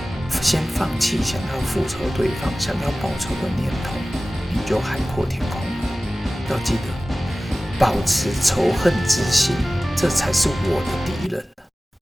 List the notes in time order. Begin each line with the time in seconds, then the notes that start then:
Already playing: A#1 A#2 F3 A#3
0.12 F1 F2 C3 C4 F4 A4, floor tom, tambourine
0.23 tambourine
0.33 F1 F2 C3 F3, kick, snare, floor tom, tambourine
0.44 tambourine
0.55 A#1 A#2 F3 A#3, floor tom, tambourine
0.66 tambourine
0.75 G#1 G#2 D#3 G#3 C4, kick, snare, floor tom, tambourine
0.80 F4 C5
0.87 tambourine
0.96 A#1 A#2 F3 A#3, floor tom, tambourine
1.07 tambourine
1.17 F1 F2 C3 F3 F4, kick, snare, floor tom, tambourine
1.21 C4 G4
1.29 tambourine
1.39 C2 C3 G3 C4 F4 A4, floor tom, tambourine
1.50 tambourine
1.59 F1 F2 C3 F3 C4 F4 A4, kick, snare, floor tom, tambourine
1.70 tambourine
1.82 A#1 A#2 F3 A#3, floor tom, tambourine
2.03 F1 F2 C3 F3 C4 F4 G4, kick, snare, floor tom, tambourine
2.12 tambourine
2.22 A#1 A#2 A#3 F4 A#4, floor tom, tambourine
2.26 F3 A#3
2.33 tambourine
2.42 kick, snare, floor tom, tambourine
2.63 G#1 G#2 C4 F4 A4, floor tom, tambourine
2.68 D#3 G#3
2.75 tambourine
2.84 C2 C3 C4, kick, snare, floor tom, tambourine
2.89 G3
2.95 tambourine
3.06 A#1 A#2 F3, floor tom, tambourine
3.11 A#3 F4 A#4
3.27 kick, snare, floor tom, tambourine
3.49 F1 F2 C3 C4 F4 A4, floor tom, tambourine
3.60 tambourine
3.69 F1 F2 C3 F3, kick, snare, floor tom, tambourine
3.82 tambourine
3.91 A#1 A#2 F3 A#3, floor tom, tambourine
4.12 G#1 G#2 D#3 G#3 C4, kick, snare, floor tom, tambourine
4.16 F4 A4
4.32 F1 F2 C3 F3, floor tom, tambourine
4.44 tambourine
4.54 G#1 G#2 D#3 G#3 C4 F4, kick, snare, floor tom, tambourine
4.59 G4
4.74 C2 C3 G3, floor tom, tambourine
4.78 C4 F4 A4
4.96 F1 F2 C3 C4 F4 A4, kick, snare, floor tom, tambourine
5.18 F1 F2 C3, floor tom, tambourine
5.30 tambourine
5.40 F1 F2 C3 F3 C4 F4 A4, kick, snare, floor tom, tambourine
5.51 tambourine
5.61 A#1 A#2 F3 A#3 F4 A#4, floor tom, tambourine
5.71 tambourine
5.82 kick, snare, floor tom, tambourine
6.03 G#1 G#2 D#3 G#3 C4 F4 A4, floor tom, tambourine
6.24 C2 C3 G3 C4, kick, snare, floor tom, tambourine
6.37 tambourine
6.43 A#1 A#2 F3 A#3 F4 A#4, floor tom
6.48 A#3, tambourine
6.67 kick, snare, floor tom, tambourine
6.87 F1 F2 C3 C4 F4 A4, floor tom, tambourine
6.99 tambourine
7.09 F1 F2 C3 F3, kick, snare, floor tom
7.29 A#1 A#2 F3 A#3, floor tom, tambourine
7.50 G#1 G#2 D#3 G#3 C4 F4 A4, kick, snare, floor tom, tambourine
7.72 A#1 A#2 F3 A#3, floor tom, tambourine
7.83 tambourine
7.93 F1 F2 C3 F3, kick, snare, floor tom, tambourine
7.98 C4 F4 A4
8.14 C2 C3 G3 C4 F4, floor tom, tambourine
8.18 C4 A4
8.34 F1 F2 C3 F3 C4 A4, kick, snare, tambourine
8.38 F4
8.55 A#1 A#2 F3 A#3, snare, tambourine
8.66 snare, tambourine
8.74 F1 F2 F4 G#4, kick, crash
8.78 C3 F3 C4 A4
8.98 F1, ride
9.16 F1 C4 F4, snare, ride, tambourine
9.21 G4
9.38 C2 G4, ride
9.60 F1 C4 F4 A4, kick, ride
9.64 F4
9.81 F1 D4, ride
10.00 F1 C4 F4 A4, snare, ride, tambourine
10.06 D4
10.23 F1 C4, ride
10.42 F1 F2 C3 C4 F4 A4, kick, ride
10.46 F3
10.64 F1, ride
10.85 F1 C4 F4 A4, snare, ride, tambourine
11.06 D#2, ride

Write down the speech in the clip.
先放弃想要复仇对方、想要报仇的念头，你就海阔天空了。要记得，保持仇恨之心，这才是我的敌人。